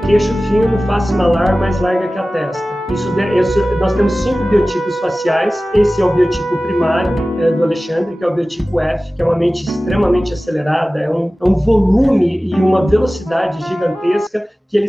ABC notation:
X:1
M:4/4
L:1/16
Q:"Swing 16ths" 1/4=84
K:Em
V:1 name="Flugelhorn"
A3 G3 F2 B2 E2 F2 A2 | B2 B3 d c2 B2 B3 A G2 | B12 z4 | z16 |
z8 z2 E2 ^E2 ^G2 |]
V:2 name="Tine electric piano"
[G,B,DA]6 [G,B,DE]2 z8 | [G,B,DF]2 z4 [G,B,DF]2 z8 | z6 [A,CE=F^F]2 [A,CEF]2 z6 | z6 [A,B,DF]2 z8 |
z6 [^G,^B,D=G]2 z8 |]
V:3 name="Upright bass" clef=bass
E,,,3 B,,,4 G,,, F,,,2 z6 | E,,,3 B,,,4 G,,, F,,,2 z6 | A,,,3 E,,4 C,, D,,2 z6 | G,,,3 D,,4 B,,, A,,,2 z6 |
^A,,,3 ^E,,4- E,, D,,2 z6 |]